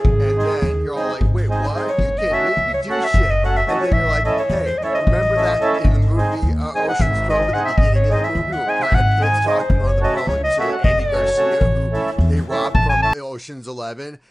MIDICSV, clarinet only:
0, 0, Header, 1, 2, 480
1, 0, Start_track
1, 0, Tempo, 551978
1, 44, Time_signature, 7, 3, 24, 8
1, 6764, Tempo, 546946
1, 11464, End_track
2, 0, Start_track
2, 0, Title_t, "Clarinet"
2, 0, Program_c, 0, 71
2, 0, Note_on_c, 0, 68, 77
2, 1151, Note_off_c, 0, 68, 0
2, 1546, Note_on_c, 0, 72, 65
2, 1630, Note_off_c, 0, 72, 0
2, 1639, Note_on_c, 0, 73, 88
2, 1898, Note_on_c, 0, 75, 95
2, 1911, Note_off_c, 0, 73, 0
2, 2029, Note_on_c, 0, 76, 106
2, 2042, Note_off_c, 0, 75, 0
2, 2375, Note_off_c, 0, 76, 0
2, 2380, Note_on_c, 0, 73, 80
2, 2441, Note_off_c, 0, 73, 0
2, 2532, Note_on_c, 0, 78, 83
2, 2644, Note_on_c, 0, 76, 92
2, 2657, Note_off_c, 0, 78, 0
2, 2871, Note_on_c, 0, 75, 85
2, 2884, Note_off_c, 0, 76, 0
2, 2991, Note_off_c, 0, 75, 0
2, 3003, Note_on_c, 0, 78, 89
2, 3102, Note_on_c, 0, 76, 97
2, 3115, Note_off_c, 0, 78, 0
2, 3175, Note_off_c, 0, 76, 0
2, 3175, Note_on_c, 0, 76, 73
2, 3217, Note_on_c, 0, 75, 67
2, 3230, Note_off_c, 0, 76, 0
2, 3300, Note_off_c, 0, 75, 0
2, 3306, Note_on_c, 0, 73, 91
2, 3417, Note_on_c, 0, 76, 116
2, 3430, Note_off_c, 0, 73, 0
2, 3691, Note_off_c, 0, 76, 0
2, 3696, Note_on_c, 0, 75, 82
2, 3796, Note_off_c, 0, 75, 0
2, 3817, Note_on_c, 0, 73, 75
2, 4055, Note_on_c, 0, 72, 84
2, 4068, Note_off_c, 0, 73, 0
2, 4157, Note_on_c, 0, 75, 66
2, 4170, Note_off_c, 0, 72, 0
2, 4204, Note_on_c, 0, 73, 71
2, 4217, Note_off_c, 0, 75, 0
2, 4295, Note_off_c, 0, 73, 0
2, 4301, Note_on_c, 0, 75, 94
2, 5444, Note_off_c, 0, 75, 0
2, 5871, Note_on_c, 0, 80, 82
2, 5973, Note_off_c, 0, 80, 0
2, 5989, Note_on_c, 0, 78, 93
2, 6101, Note_on_c, 0, 76, 90
2, 6114, Note_off_c, 0, 78, 0
2, 6341, Note_off_c, 0, 76, 0
2, 6346, Note_on_c, 0, 75, 94
2, 6551, Note_on_c, 0, 78, 74
2, 6564, Note_off_c, 0, 75, 0
2, 6648, Note_off_c, 0, 78, 0
2, 6653, Note_on_c, 0, 76, 94
2, 6760, Note_on_c, 0, 75, 110
2, 6773, Note_off_c, 0, 76, 0
2, 6903, Note_off_c, 0, 75, 0
2, 6912, Note_on_c, 0, 73, 82
2, 7066, Note_on_c, 0, 75, 94
2, 7079, Note_off_c, 0, 73, 0
2, 7168, Note_on_c, 0, 76, 74
2, 7181, Note_off_c, 0, 75, 0
2, 7420, Note_on_c, 0, 78, 86
2, 7433, Note_off_c, 0, 76, 0
2, 7566, Note_on_c, 0, 80, 88
2, 7579, Note_off_c, 0, 78, 0
2, 7683, Note_on_c, 0, 76, 94
2, 7696, Note_off_c, 0, 80, 0
2, 7787, Note_on_c, 0, 78, 90
2, 7800, Note_off_c, 0, 76, 0
2, 8037, Note_on_c, 0, 80, 90
2, 8050, Note_off_c, 0, 78, 0
2, 8243, Note_off_c, 0, 80, 0
2, 8252, Note_on_c, 0, 75, 71
2, 8356, Note_on_c, 0, 72, 73
2, 8369, Note_off_c, 0, 75, 0
2, 8602, Note_on_c, 0, 73, 82
2, 8616, Note_off_c, 0, 72, 0
2, 8737, Note_off_c, 0, 73, 0
2, 8745, Note_on_c, 0, 75, 75
2, 8841, Note_off_c, 0, 75, 0
2, 8855, Note_on_c, 0, 76, 73
2, 8951, Note_off_c, 0, 76, 0
2, 8963, Note_on_c, 0, 73, 77
2, 9089, Note_off_c, 0, 73, 0
2, 9099, Note_on_c, 0, 75, 98
2, 9226, Note_off_c, 0, 75, 0
2, 9239, Note_on_c, 0, 76, 72
2, 9339, Note_off_c, 0, 76, 0
2, 9346, Note_on_c, 0, 78, 74
2, 9447, Note_off_c, 0, 78, 0
2, 9453, Note_on_c, 0, 75, 104
2, 9588, Note_on_c, 0, 73, 96
2, 9601, Note_off_c, 0, 75, 0
2, 10774, Note_off_c, 0, 73, 0
2, 11125, Note_on_c, 0, 81, 105
2, 11244, Note_off_c, 0, 81, 0
2, 11254, Note_on_c, 0, 80, 99
2, 11365, Note_off_c, 0, 80, 0
2, 11370, Note_on_c, 0, 81, 107
2, 11464, Note_off_c, 0, 81, 0
2, 11464, End_track
0, 0, End_of_file